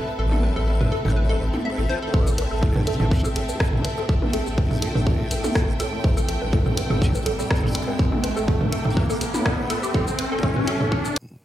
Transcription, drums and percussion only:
0.32 high tom soft
0.81 mid tom medium
1.05 mid tom medium
1.54 high tom soft
2.14 kick loud
2.27 shaker soft
2.38 closed hi-hat medium
2.63 kick loud
2.76 mid tom medium
2.87 closed hi-hat medium
3.00 mid tom medium
3.11 kick loud
3.24 shaker soft
3.36 closed hi-hat medium
3.49 shaker soft
3.60 kick loud
3.60 cross-stick loud
3.73 mid tom medium
3.85 closed hi-hat medium
4.09 kick loud
4.22 high tom medium
4.33 closed hi-hat medium
4.46 shaker soft
4.58 kick loud
4.71 mid tom medium
4.82 closed hi-hat medium
4.95 mid tom medium
5.07 kick loud
5.31 closed hi-hat medium
5.31 shaker soft
5.44 high tom medium
5.44 shaker soft
5.55 kick loud
5.55 cross-stick loud
5.80 closed hi-hat medium
5.80 shaker soft
6.04 kick loud
6.17 shaker soft
6.29 closed hi-hat medium
6.53 kick loud
6.66 mid tom medium
6.77 closed hi-hat medium
6.90 mid tom medium
7.02 kick loud
7.15 shaker soft
7.26 closed hi-hat loud
7.39 shaker soft
7.51 kick loud
7.51 cross-stick loud
7.64 mid tom medium
7.75 closed hi-hat medium
7.99 kick loud
8.12 high tom medium
8.24 closed hi-hat medium
8.37 shaker soft
8.48 kick loud
8.61 mid tom medium
8.72 closed hi-hat medium
8.85 mid tom medium
8.97 kick loud
9.10 shaker soft
9.21 closed hi-hat medium
9.21 shaker soft
9.34 high tom medium
9.34 shaker soft
9.46 kick loud
9.46 cross-stick loud
9.70 closed hi-hat medium
9.70 shaker soft
9.83 shaker soft
9.94 kick loud
10.07 shaker soft
10.19 closed hi-hat medium
10.43 kick loud
10.56 mid tom medium
10.67 closed hi-hat medium
10.81 mid tom medium
10.92 kick loud
11.05 shaker soft

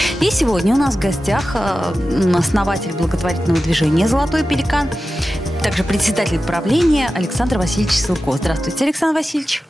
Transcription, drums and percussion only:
0.06 shaker medium
0.21 cross-stick loud
0.21 mid tom medium
0.21 high conga medium
0.21 shaker medium
0.32 kick medium
0.32 shaker medium
0.48 shaker medium
0.59 cross-stick loud
0.59 low conga medium
0.59 shaker medium
0.75 shaker medium
0.86 kick loud
0.86 low conga medium
0.86 shaker medium
1.02 high conga medium
1.02 shaker medium
1.13 high conga medium
1.13 shaker loud
1.29 mid tom medium
1.29 shaker medium
1.40 kick medium
1.40 clap medium
1.40 high conga soft
1.40 shaker medium
1.56 cross-stick medium
1.56 shaker soft
1.67 cross-stick medium
1.67 high conga medium
1.67 low conga medium
1.67 shaker medium
1.83 shaker medium
1.94 kick loud
1.94 low conga medium
1.94 shaker medium
2.10 shaker medium
2.22 shaker medium
2.37 cross-stick medium
2.37 mid tom medium
2.37 high conga medium
2.37 shaker medium
2.48 kick loud
2.48 shaker medium
2.64 shaker medium
2.76 low conga medium
2.76 shaker medium
2.91 shaker medium
3.02 kick loud
3.02 low conga medium
3.02 shaker medium
3.18 high conga medium
3.18 shaker medium
3.29 high conga medium
3.29 shaker loud
3.45 mid tom medium
3.45 shaker medium
3.56 kick medium
3.56 clap loud
3.56 high conga soft
3.56 shaker medium
3.72 cross-stick medium
3.72 shaker soft
3.83 cross-stick medium
3.83 snare medium
3.83 high conga medium
3.83 low conga medium
3.83 shaker medium
3.99 shaker medium
4.10 kick loud
4.10 low conga medium
4.10 shaker medium
4.27 shaker medium
4.38 shaker medium
4.53 cross-stick medium
4.53 mid tom medium
4.53 high conga medium
4.53 shaker medium
4.65 kick loud
4.65 shaker medium
4.80 shaker medium
4.92 cross-stick medium
4.92 low conga medium
4.92 shaker medium
5.07 shaker medium
5.19 kick loud
5.19 low conga medium
5.19 shaker medium
5.34 high conga medium
5.34 shaker medium
5.45 high conga medium
5.45 shaker loud
5.62 mid tom medium
5.62 shaker medium
5.72 kick medium
5.72 clap loud
5.72 high conga soft
5.72 shaker medium
5.88 cross-stick medium
5.88 shaker soft
5.99 cross-stick medium
5.99 high conga medium
5.99 low conga medium
5.99 shaker medium
6.15 shaker medium
6.27 kick loud
6.27 shaker medium
6.43 shaker medium
6.54 shaker medium
6.69 cross-stick medium
6.69 mid tom medium
6.69 high conga medium
6.69 shaker medium
6.81 kick medium
6.81 clap loud
6.81 shaker medium
6.96 shaker medium
7.08 low conga medium
7.08 shaker medium
7.23 shaker medium
7.35 kick loud
7.35 low conga medium
7.35 shaker medium
7.50 kick medium
7.50 high conga medium
7.50 shaker medium
7.61 high conga medium
7.61 shaker loud
7.77 mid tom medium
7.77 shaker medium
7.88 kick medium
7.88 clap medium
7.88 high conga soft
7.88 shaker medium
8.04 cross-stick medium
8.04 shaker soft
8.16 cross-stick medium
8.16 snare medium
8.16 high conga medium
8.16 low conga medium
8.16 shaker medium
8.31 shaker medium
8.42 kick loud
8.42 low conga medium
8.42 shaker medium
8.59 shaker medium
8.70 shaker medium

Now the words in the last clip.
И сегодня у нас в гостях э, основатель благотворительного движения «Золотой пеликан», также председатель правления Александр Васильевич Силко. Здравствуйте, Александр Васильевич.